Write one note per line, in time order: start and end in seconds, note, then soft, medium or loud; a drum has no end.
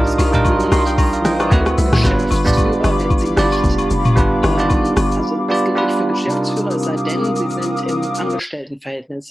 0.00 0.17 C2 loud
0.00 0.32 G3 medium
0.00 0.33 D4 medium
0.00 0.34 D#4 medium
0.00 0.34 F4 medium
0.00 0.35 A#4 loud
0.00 1.48 A#4 medium
0.00 1.48 F5 medium
0.00 1.50 C6 medium
0.00 1.48 D#6 medium
0.07 shaker soft
0.18 0.68 C2 loud
0.18 open hi-hat medium
0.18 high agogo medium
0.18 shaker medium
0.32 1.07 G3 medium
0.32 1.07 D4 medium
0.32 1.07 D#4 medium
0.32 1.08 F4 medium
0.32 0.73 A#4 loud
0.32 kick loud
0.32 mid tom medium
0.32 shaker medium
0.45 kick loud
0.45 high agogo medium
0.45 shaker medium
0.60 shaker medium
0.72 1.27 C2 medium
0.72 0.86 G5 medium
0.72 0.86 A#5 medium
0.72 0.97 C6 medium
0.72 cross-stick medium
0.72 open hi-hat medium
0.72 high agogo medium
0.72 shaker loud
0.87 1.12 D#5 medium
0.87 1.12 G5 medium
0.87 shaker medium
0.98 1.23 A#5 medium
0.98 kick loud
0.98 high agogo medium
0.98 shaker medium
1.13 1.25 D5 medium
1.13 1.25 F5 medium
1.13 shaker medium
1.25 1.50 A#1 loud
1.25 1.39 C5 medium
1.25 1.39 D#5 medium
1.25 1.50 G5 medium
1.25 cross-stick medium
1.25 snare medium
1.25 open hi-hat medium
1.25 shaker medium
1.40 1.65 A#4 medium
1.40 1.65 D5 medium
1.40 cross-stick medium
1.40 high agogo medium
1.40 shaker medium
1.50 1.76 D2 loud
1.50 1.94 A3 medium
1.50 1.95 C4 medium
1.50 2.04 C4 medium
1.50 1.95 E4 medium
1.50 1.95 F#4 medium
1.50 1.96 B4 loud
1.50 1.76 F#5 medium
1.50 2.04 F#5 medium
1.50 5.72 B5 medium
1.50 2.04 E6 medium
1.50 kick medium
1.50 shaker medium
1.66 cross-stick medium
1.66 high agogo medium
1.66 shaker medium
1.78 1.92 C2 loud
1.78 2.03 E5 medium
1.78 open hi-hat medium
1.78 shaker loud
1.93 2.04 C2 medium
1.93 cross-stick medium
1.93 snare medium
1.93 mid tom loud
1.93 high agogo medium
1.93 shaker medium
2.03 2.29 G1 loud
2.03 2.36 G3 medium
2.03 2.37 B3 medium
2.03 2.37 D4 medium
2.03 2.37 F4 medium
2.03 5.73 G4 medium
2.03 2.38 B4 loud
2.03 6.26 F5 medium
2.03 6.26 D6 medium
2.03 kick loud
2.03 shaker medium
2.19 shaker medium
2.31 2.80 G1 loud
2.31 open hi-hat medium
2.31 high agogo medium
2.31 shaker medium
2.44 3.19 G3 medium
2.44 3.19 B3 medium
2.44 3.20 D4 medium
2.44 3.20 F4 medium
2.44 3.20 D5 loud
2.44 kick loud
2.44 mid tom medium
2.44 shaker medium
2.57 kick medium
2.57 high agogo medium
2.57 shaker medium
2.73 shaker medium
2.84 3.34 G1 loud
2.84 cross-stick medium
2.84 open hi-hat medium
2.84 high agogo medium
2.84 shaker loud
2.99 shaker medium
3.10 kick loud
3.10 high agogo medium
3.10 shaker medium
3.25 shaker medium
3.36 3.62 G1 loud
3.36 4.02 G3 medium
3.36 4.02 B3 medium
3.36 4.02 D4 medium
3.36 4.03 F4 medium
3.36 4.03 D5 loud
3.36 cross-stick loud
3.36 open hi-hat soft
3.36 shaker medium
3.52 high agogo medium
3.52 shaker medium
3.64 3.89 F1 loud
3.64 kick loud
3.64 shaker medium
3.78 high agogo medium
3.78 shaker medium
3.91 4.15 F1 loud
3.91 open hi-hat medium
3.91 shaker loud
4.05 mid tom loud
4.05 high agogo medium
4.05 shaker soft
4.16 4.42 G1 loud
4.16 4.49 G3 medium
4.16 4.49 B3 medium
4.16 4.50 D4 medium
4.16 4.50 F4 medium
4.16 4.50 B4 loud
4.16 kick loud
4.16 shaker medium
4.43 4.93 G1 loud
4.43 cross-stick loud
4.43 open hi-hat medium
4.43 high agogo medium
4.43 shaker medium
4.57 5.32 G3 medium
4.57 5.32 B3 medium
4.57 5.32 D4 medium
4.57 5.32 F4 medium
4.57 5.33 D5 loud
4.57 shaker medium
4.69 kick loud
4.69 high agogo medium
4.69 shaker medium
4.85 shaker medium
4.96 5.21 G1 loud
4.96 cross-stick loud
4.96 open hi-hat medium
4.96 high agogo medium
4.96 shaker loud
5.12 shaker medium
5.49 5.74 G3 medium
5.49 5.75 B3 medium
5.49 5.75 D4 medium
5.49 5.76 F4 medium
5.49 5.77 D5 loud
5.75 6.19 G3 medium
5.75 6.20 B3 medium
5.75 6.20 D4 medium
5.75 6.20 F4 medium
5.75 6.29 G4 medium
5.75 6.21 B4 loud
5.75 6.29 B5 medium
6.27 8.37 C3 medium
6.27 8.37 G3 medium
6.27 8.40 C4 medium
6.27 8.38 D4 medium
6.27 8.38 D#4 medium
6.27 8.40 A#4 medium
6.27 8.40 F5 medium
6.27 8.40 D6 medium
6.27 8.40 D#6 medium
6.27 shaker medium
6.31 8.39 F4 medium
6.31 8.39 A#4 medium
6.44 shaker soft
6.56 shaker medium
6.71 shaker medium
6.83 shaker medium
6.97 shaker medium
7.09 shaker medium
7.24 shaker medium
7.36 shaker medium
7.50 shaker medium
7.62 shaker medium
7.77 shaker soft
7.89 shaker medium
8.03 shaker medium
8.15 shaker loud
8.30 shaker soft